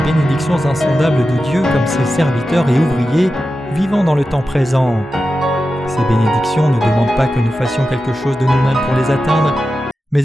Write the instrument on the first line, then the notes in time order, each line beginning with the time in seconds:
grand piano
Already playing: F#1 F#2 D#3
0.25 F#4
0.54 A#4
0.81 F#3 D#4
1.11 F#4
1.38 A#4
1.64 G#1 G#2 C#4
1.90 B3 F#4
2.21 B4
2.47 D#3 A#3
2.75 B3 F#4
3.07 B4
3.33 C#2 C#4
3.65 F#4
3.95 A#4 C#5
4.26 C#2
4.57 F4
4.86 G#4 C#5
5.12 F#1 F#2 A#4 F#5 A#5
5.29 C#3
5.41 C#4 C#5 A#5 C#6
5.57 F#4
5.71 A#4
5.85 F#4
5.97 C#4 B4 B5
6.13 C#3
6.25 C#4 A#4 F#5 A#5
6.42 F#4
6.56 A#4
6.69 F#4
6.81 B1 G#4 D#5 G#5
6.96 B2
7.08 B3 G#4 D#5 G#5
7.25 D#4
7.39 G#4
7.53 D#4
7.65 B3 D#4 B4 D#5
7.81 B2
7.95 B3
8.08 D#4
8.22 G#4
8.36 D#4
8.47 C#2 B4 G#5 B5
8.63 G#2
8.75 B3 D#5 B5 D#6
8.90 C#4
9.03 F4
9.17 C#4
9.29 B3 C#5 G#5 C#6
9.45 G#2
9.57 B3 B4 G#5 B5
9.72 C#4
9.86 F4